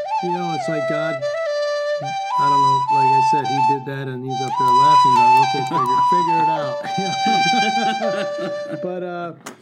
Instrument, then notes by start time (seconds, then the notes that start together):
dizi
0.05 G5
0.11 A5
0.18 G5
0.28 A5
0.35 G5
0.63 E5
1.20 D5
1.34 E5
1.46 D5
2.02 G5
2.31 B5
2.87 A5
3.43 G5
3.57 A5
4.28 G5
4.55 B5
5.16 A5
5.43 G5
5.72 B5
5.78 D6
5.84 B5
6.28 A5
6.56 D5
6.84 G5
8.02 D5